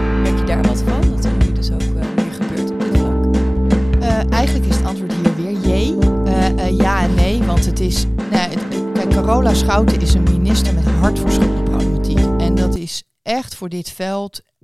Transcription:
Already playing: A1 G3 C4 E4 A4
0.25 closed hi-hat
0.48 A1
0.64 snare, closed hi-hat
0.87 snare
1.02 A1, kick, closed hi-hat
1.25 snare
1.41 kick, closed hi-hat
1.80 A1, closed hi-hat
2.02 snare
2.18 snare, closed hi-hat
2.41 snare
2.55 G3 C4 E4 A4, closed hi-hat
2.80 snare
2.92 C2 G3 C4, kick
2.96 D#4, closed hi-hat
3.00 A4
3.34 snare, closed hi-hat
3.56 C2
3.70 snare, closed hi-hat
3.93 kick
4.10 C2, kick, closed hi-hat
4.32 snare
4.48 closed hi-hat
4.71 snare
4.88 closed hi-hat
5.10 snare
5.25 snare, closed hi-hat
5.62 C2 G3 C4 D#4, closed hi-hat
5.66 A4
5.98 G3 C4, closed hi-hat
6.03 A1 E4 A4, kick
6.42 closed hi-hat
6.64 A1
6.80 snare, closed hi-hat
7.02 snare
7.18 A1, kick, closed hi-hat
7.41 snare
7.57 kick, closed hi-hat
7.96 A1, closed hi-hat
8.18 snare
8.34 snare, closed hi-hat
8.56 snare
8.71 G3 C4 E4, closed hi-hat
8.75 A4
8.95 snare
9.07 G3 C4
9.11 C2 D#4 A4, kick, closed hi-hat
9.49 snare, closed hi-hat
9.72 C2
9.88 snare, closed hi-hat
10.10 kick
10.27 C2, kick, closed hi-hat
10.49 snare
10.65 closed hi-hat
10.87 snare
11.01 G1 G3 C4 D#4, closed hi-hat
11.06 G4
11.21 G3 C4
11.25 G1 D#4 A4, snare
11.41 G1, snare, closed hi-hat
11.80 closed hi-hat
12.15 A1 G3 C4, kick, closed hi-hat
12.21 E4 A4
12.57 closed hi-hat

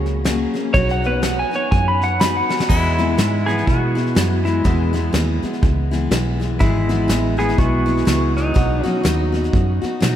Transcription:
Already playing: C#2 A#3 C#4 F#4 G#4
0.06 snare
0.24 F#3 A#3 C#4 G#4, snare, hi-hat pedal
0.54 A#3 C#4 G#4, snare
0.74 B1 B2 F#3 B3 D#4 F#4 C#5, kick, snare
0.89 F#5, snare
1.02 B3 D#4 F#4, snare
1.07 B4
1.22 F#3 B3 D#4 F#4 F#5, snare, hi-hat pedal
1.39 G#5
1.51 B3 D#4 F#4, snare
1.56 C#5
1.71 F#2 G#5, kick, snare
1.88 B5
2.02 F#5, snare
2.20 F#3 B3 D#4 F#4 B5, snare, hi-hat pedal
2.37 F#5
2.49 B3 D#4 F#4, snare
2.60 snare
2.69 E2 B2 E3 G#3 B3 E4, kick, snare, crash
2.98 E2 B2 E3 G#3 B3 E4, snare
3.17 G#2 E3 G#3 B3 E4, snare, hi-hat pedal
3.46 E3 G#3 B3 E4 G#4, snare
3.58 snare
3.66 B2 B3 F#4, kick, snare
3.95 E3 G#3 B3 E4, snare
4.07 snare
4.15 F#2 E3 G#3 B3 E4, snare, hi-hat pedal
4.45 E3 G#3 B3 E4, snare
4.64 E2 B2 E3 G#3 B3 E4, kick, snare
4.93 E2 B2 E3 G#3 B3 E4, snare
5.13 D#2 E3 G#3 B3 E4, snare, hi-hat pedal
5.43 E3 G#3 B3 E4, muted fingered electric bass stroke, snare
5.53 snare
5.63 C#2, kick, snare
5.91 E3 G#3 B3 E4, snare
6.11 B1 E3 G#3 B3 E4, snare, hi-hat pedal
6.40 E3 G#3 B3 E4, snare
6.59 G#1 E2 B2 E3 G#3 B3 E4, kick, snare
6.89 E2 B2 E3 G#3 B3 E4, snare
7.08 A1 E3 G#3 B3 E4, snare, hi-hat pedal
7.37 E3 G#3 B3 E4 G#4, snare
7.49 snare
7.58 B1 B3 F#4, kick, snare
7.86 E3 G#3 B3 E4, snare
7.97 snare
8.05 C#2 E3 G#3 B3 E4, snare, hi-hat pedal
8.37 F#3 D#4, snare
8.54 B1 B2 F#3 B3 D#4 F#4, kick, snare
8.83 B2 F#3 B3 C#4 D#4 F#4, muted fingered electric bass stroke, snare
9.03 D#2 F#3 B3 D#4 F#4, snare, hi-hat pedal
9.32 B3 D#4 F#4, snare
9.44 snare
9.53 F#2, kick, snare
9.82 B3 D#4 F#4, muted fingered electric bass stroke, snare
10.00 B2 F#3 B3 D#4 F#4, snare, hi-hat pedal

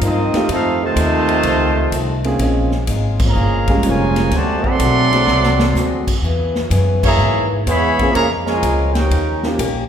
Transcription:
0.01 G2 G#2 F3 A#3 C4 D#4 F4 A#4 D#5, kick, hi-hat pedal, ride
0.33 A3 C4 D#4 F4 G4, muted upright bass stroke, snare, ride
0.49 F2 D#3 A3 C4 D#4 F4 A4 C5 F5, kick, ride
0.82 C3 D#3 A3 F4 C5 D#5 A5
0.96 D#2 F2 D#3 A3 C4, kick, hi-hat pedal, ride
1.29 ride
1.43 C#2 F2 D#3 A3, kick, ride
1.48 C4
1.92 C2 F2 D#3 A3 C4, kick, hi-hat pedal, ride
2.24 A#3 C4 C#4 F4 G#4, ride
2.39 A#1 A#2 G#3 A#3 C4 C#4 F4 G#4, kick, ride
2.71 snare
2.87 G#1 A#2 G#3 C#4 F4, kick, hi-hat pedal, ride
3.20 C#3 F3 A#3, kick, crash
3.27 G#4 C#5 F5 A#5
3.35 G1 A#2 G#3 C#4 F4
3.68 G3 G#3 A#3 C#4 F4, kick, ride
3.83 F1 A#2 C#3 F3 G#3 C#4 F4, kick, hi-hat pedal, ride
3.88 F4 A#4 C#5 G#5
4.16 snare, ride
4.31 D2 C3 D3 F#3 A3 C4 F#4 G#4, kick, snare, ride
4.35 F#4 C5 D5 A5
4.64 F#3 A3 C4 A4 D5 F#5 C6, kick
4.79 B1 D3 C4 F#4 G#4, kick, hi-hat pedal, ride
5.12 A3 C4 D4 F#4 G#4, snare, ride
5.28 C2 D3 C4 F#4 G#4, snare
5.43 snare
5.59 snare
5.74 D2 D3 C4 F#4 G#4, snare, hi-hat pedal
6.07 kick, crash
6.22 E2 C#3 B3 E4 G#4, kick
6.55 snare
6.70 F#2 C#3 B3 E4 G#4, kick, hi-hat pedal, ride
7.03 B2 E3 A#3 G#4 C#5 E5 A#5, kick, crash
7.18 G#2 C#3 B3 E4 G#4
7.66 E2 C#3 E3 G#3 B3 E4 G#4 C#5 E5 B5, kick, snare, hi-hat pedal, ride
7.99 A#3 C4 C#4 F4 G#4, kick, ride
8.11 F2 C#3 F3 A#3 G#4 C#5 F5 A#5, kick
8.15 A#2 G#3 C#4 F4, ride
8.45 C#3 F3 G#3 F4 A#4 C#5 G#5, snare
8.63 C#2 A#2 G#3 C#4 F4, kick, hi-hat pedal, ride
8.93 A#3 C#4 D#4 G4 A#4 C#5 G5, snare, ride
9.11 D#2 D#3 A#3 C#4 G4, kick, ride
9.43 A#3 C#4 D#4 F4 G4, snare
9.59 A#1 D#3 A#3 C#4 G4, kick, hi-hat pedal, ride

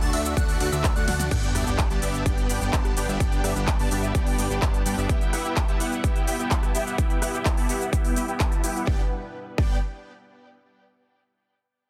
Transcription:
Already playing: A3 D4 F#4 E5
0.01 D2 A3 D4 F#4 D5 A5 A6, open hi-hat, shaker
0.13 D2 A3 D4 F#4 D5 E5 E6, open hi-hat, ride
0.25 closed hi-hat, shaker
0.37 D2 A3 D4 F#4 D5 F#5 F#6, kick, closed hi-hat, shaker
0.49 open hi-hat, shaker
0.60 D2 A3 D4 F#4 D5 F#5 F#6, open hi-hat, ride
0.72 D2 A3 D4 F#4 D5 E5 E6, closed hi-hat, shaker
0.84 kick, clap, closed hi-hat, shaker
0.96 D2 A3 D4 F#4 D5 F#5 F#6, closed hi-hat, shaker
1.08 D2 A3 D4 F#4 D5 F#5 F#6, snare, open hi-hat, ride
1.20 snare, shaker
1.31 G1 G3 B3 D4 G4 B4 D5 G5, kick, closed hi-hat, crash, sub drop, shaker
1.43 closed hi-hat, shaker
1.55 G1 B3 D4 G4 D5 E5, cross-stick, open hi-hat, shaker
1.67 G1 B3 D4 G4 D5 G5, closed hi-hat, shaker
1.79 kick, clap, closed hi-hat, shaker
1.90 G1 B3 D4 G4 D5 A5, closed hi-hat, shaker
2.02 G1 B3 D4 G4 D5 E5, open hi-hat, shaker
2.14 closed hi-hat, shaker
2.26 B3 D4 G4 D5 G5, kick, closed hi-hat, shaker
2.38 closed hi-hat, shaker
2.49 G1 B3 D4 G4 D5 G5, open hi-hat, shaker
2.61 G1 B3 D4 G4 D5 G5, closed hi-hat, shaker
2.73 G1 B3 D4 G4 D5 A5, kick, clap, closed hi-hat, shaker
2.85 cross-stick, closed hi-hat, shaker
2.97 G1 B3 D4 G4 D5 G5, open hi-hat, shaker
3.08 G1 B3 D4 G4 D5 E5, shaker
3.20 G1 B3 D4 G4 D5 G5, kick, closed hi-hat, shaker
3.32 closed hi-hat, shaker
3.44 G1 B3 D4 G4 D5 E5, cross-stick, open hi-hat, shaker
3.56 G1 B3 D4 G4 D5 G5, closed hi-hat, shaker
3.68 kick, clap, closed hi-hat, shaker
3.79 G1 B3 D4 G4 D5 A5, open hi-hat, shaker
3.91 G1 B3 D4 G4 D5 E5, open hi-hat, shaker
4.03 closed hi-hat, shaker
4.15 G1 B3 D4 G4 D5 G5, kick, closed hi-hat, shaker
4.27 open hi-hat, shaker
4.38 G1 B3 D4 G4 D5 G5, open hi-hat, shaker
4.50 G1 B3 D4 G4 D5 G5, closed hi-hat, shaker
4.62 B3 D4 G4 D5 A5, kick, clap, closed hi-hat, shaker
4.74 closed hi-hat, shaker
4.86 G2 B3 D4 G4 D5 G5, open hi-hat, shaker
4.98 G1 B3 D4 G4 D5 E5, shaker
5.09 B3 E4 G4 E5 G5, kick, closed hi-hat, shaker
5.21 closed hi-hat, shaker
5.33 B3 E4 G4 E5 F#5, cross-stick, open hi-hat, shaker
5.45 B3 E4 G4 E5 G5, closed hi-hat, shaker
5.57 kick, clap, closed hi-hat, shaker
5.68 B3 E4 G4 E5 A5, closed hi-hat, shaker
5.80 B3 E4 G4 E5 F#5, open hi-hat, shaker
5.92 closed hi-hat, shaker
6.04 B3 E4 G4 E5 G5, kick, closed hi-hat, shaker
6.16 closed hi-hat, shaker
6.27 B3 E4 G4 E5 G5, open hi-hat, shaker
6.39 B3 E4 G4 E5 G5, closed hi-hat, shaker
6.51 B3 E4 G4 E5 A5, kick, clap, closed hi-hat, shaker
6.63 cross-stick, closed hi-hat, shaker
6.75 B3 E4 G4 E5 G5, open hi-hat, shaker
6.87 B3 E4 G4 E5 F#5, shaker
6.98 B3 E4 G4 E5 G5, kick, closed hi-hat, shaker
7.10 closed hi-hat, shaker
7.22 B3 E4 G4 E5 F#5, cross-stick, open hi-hat, shaker
7.34 B3 E4 G4 E5 G5, closed hi-hat, shaker
7.45 kick, clap, closed hi-hat, shaker
7.57 B3 E4 G4 E5 A5, open hi-hat, shaker
7.69 B3 E4 G4 E5 F#5, open hi-hat, shaker
7.81 closed hi-hat, shaker
7.93 B3 E4 G4 E5 G5, kick, closed hi-hat, shaker
8.05 open hi-hat, shaker
8.16 B3 E4 G4 E5 G5, open hi-hat, shaker
8.28 B3 E4 G4 E5 G5, closed hi-hat, shaker
8.40 B3 E4 G4 E5 A5, kick, clap, closed hi-hat, shaker
8.52 closed hi-hat, shaker
8.64 B3 E4 G4 E5 G5, open hi-hat, shaker
8.75 B3 E4 G4 E5 F#5, shaker
8.87 G1 G3 B3 D4 G4 B4 D5 G5, kick
9.58 G1 B3 D4 G4 D5 G5, kick

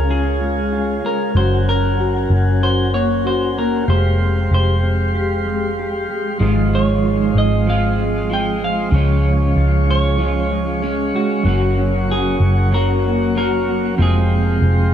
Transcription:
Already playing: C#2 C#3 G#3 C#4 G#4 A#4 C#5 F5 G#5
0.10 F4 G#4
0.41 G#3
0.72 F4
1.04 G#3 A#4
1.35 F#1 F#2 C#4 F#4 A#4 C5 F#5
1.67 C#4 A#4
1.99 F#4
2.30 F#1 C#4
2.61 F#4 C5
2.93 A#3 C#5
3.24 F#4 C5
3.56 A#3 A#4
3.87 F1 F2 G#3 G4 C5 F5 G5 C6
4.19 C4
4.51 F1 G4 C5
4.82 C4
5.14 G4
5.46 G#3
5.78 G4
6.10 G#3
6.40 G#1 G#2 D#3 F3 G#3 F4 G#4 D#5
6.45 F4
6.75 C#5
7.04 F4
7.35 G#1 C4 D#5
7.67 F3 G#3 C4 F4 F5
7.98 G#3
8.30 F3 G#3 C4 F4 G5
8.62 G#3 F5
8.91 C#2 C#3 F3 G#3 C#4 F4 C#5 F5 C#6
8.96 F4
9.25 C#4
9.56 C#2 F4
9.87 C#4 C#5
10.17 F3 G#3 C#4 F4
10.50 G#3
10.82 G#3 C#4
11.14 G#3 F#4
11.43 F#1 F#2 C#3 F#3 A#3 F#4 A#4 F#5
11.48 C#4 F#4
11.77 C#4
12.08 F#4 G#4
12.40 F#1 C#4
12.71 F#3 A#3 C#4 F#4 A#4
13.04 A#3
13.35 F#3 A#3 C#4 F#4 A#4
13.68 A#3
13.97 F1 F2 C3 F3 G#3 G#4 F5 G5 C6
14.01 C4 G#4
14.30 C4
14.62 F1

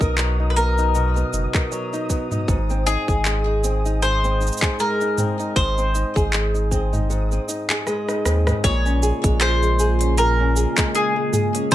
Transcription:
Already playing: B2 F#3 B3 D#4 A#4 D#6
0.01 B1 A#4, kick, shaker
0.18 F#3, clap, shaker
0.40 D#4
0.50 B4
0.56 B3 A#4, shaker
0.78 D#4, shaker
0.95 B2, shaker
1.16 B3, shaker
1.33 F#1 D#4, shaker
1.54 A#4, kick, clap, shaker
1.72 F#3, shaker
1.93 D#4, shaker
2.10 B3, kick, shaker
2.31 D#4, mid tom, shaker
2.48 G#1 G#2, kick, shaker
2.70 C4, shaker
2.87 D#4 G#4, shaker
3.08 G#1 G#4, kick, shaker
3.25 G#3, clap, shaker
3.47 D#4
3.64 C4, shaker
3.85 D#4, shaker
4.02 G#2 C5, shaker
4.24 C4, shaker
4.41 D#4, shaker
4.47 shaker
4.52 shaker
4.57 shaker
4.62 G#4, kick, clap
4.79 G#3 A#4, shaker
5.01 D#4, shaker
5.18 C4, mid tom, shaker
5.40 D#4, shaker
5.56 G#1 C5, kick, shaker
5.78 C4, shaker
5.95 D#4, shaker
6.16 G#1 G#4, kick, shaker
6.33 G#3, clap, shaker
6.54 D#4, shaker
6.71 C4, kick, shaker
6.93 D#4, mid tom, shaker
7.10 G#2, shaker
7.32 C4, shaker
7.48 D#4, shaker
7.70 G#4, clap, shaker
7.87 G#3, cross-stick, shaker
8.08 D#4, cross-stick, shaker
8.25 D#2 C4, cross-stick, shaker
8.47 D#4, cross-stick, mid tom, shaker
8.63 A#1 A#2 C#3 G#3 A#3 F4 C#5, kick, open hi-hat, shaker
8.86 C#4, shaker
9.03 G#4, shaker
9.24 A#1 G#3, kick, open hi-hat, shaker
9.41 G#4 C5, clap, open hi-hat, shaker
9.63 G#3, shaker
9.79 G#4, shaker
10.01 C#4, open hi-hat, shaker
10.17 A#2 A#4, open hi-hat, shaker
10.40 C#4
10.56 G#4, shaker
10.78 G#3, kick, clap, open hi-hat, shaker
10.95 G#4, open hi-hat, shaker
11.16 G#3
11.33 G#4, mid tom, shaker
11.55 C#4, open hi-hat, shaker
11.71 A#1 A#2 C5, kick, open hi-hat, shaker

